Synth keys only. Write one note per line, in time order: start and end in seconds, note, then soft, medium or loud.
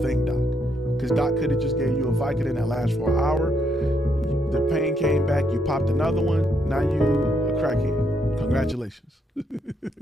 0.00 1.06 D#4 medium
0.00 1.06 F#4 medium
0.00 1.06 B4 medium
1.10 3.03 E4 medium
1.10 3.03 A4 medium
1.10 3.03 B4 medium
3.07 4.51 F4 medium
3.07 4.51 G#4 medium
3.07 4.51 C#5 medium
4.54 5.03 F4 medium
4.54 5.03 G#4 medium
4.54 5.02 C#5 medium
5.03 6.72 E4 medium
5.03 6.72 F#4 medium
5.03 6.72 A4 medium
5.03 6.72 C#5 medium
6.75 7.00 E4 medium
6.75 7.00 F#4 medium
6.75 7.00 A4 medium
6.75 7.00 C#5 medium
7.00 8.72 D#4 medium
7.00 8.72 G#4 medium
7.00 8.72 B4 medium
7.00 8.72 D#5 medium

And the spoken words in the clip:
thank Doc. Because Doc could have just gave you a Vicodin that lasts for an hour the pain came back. You popped another one. Now you a crackhead. Congratulations.